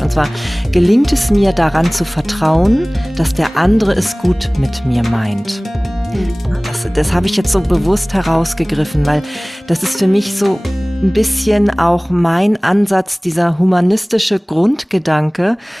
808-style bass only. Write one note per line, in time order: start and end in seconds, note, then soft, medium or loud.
0.05 0.43 A#2 loud
0.45 0.64 A#1 loud
0.65 0.84 F2 loud
1.05 1.24 F1 loud
1.25 2.41 F1 loud
2.55 2.64 F1 loud
2.65 2.94 G1 loud
2.95 3.24 G1 loud
3.25 3.44 G1 loud
3.65 3.96 G1 loud
3.95 4.04 G2 loud
4.25 4.44 C2 loud
4.45 5.12 C2 loud
5.75 5.84 C2 loud
5.85 6.06 A#1 loud
6.05 6.14 A#2 loud
6.15 6.44 A#1 loud
6.45 6.83 A#2 loud
6.85 7.04 A#1 loud
7.05 7.24 F2 loud
7.45 7.64 F1 loud
7.65 8.81 F1 loud
8.95 9.04 G1 loud
10.65 12.21 C2 loud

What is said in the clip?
Und zwar gelingt es mir daran zu vertrauen, dass der andere es gut mit mir meint. Mhm. Das, das habe ich jetzt so bewusst herausgegriffen, weil das ist für mich so ein bisschen auch mein Ansatz, dieser humanistische Grundgedanke,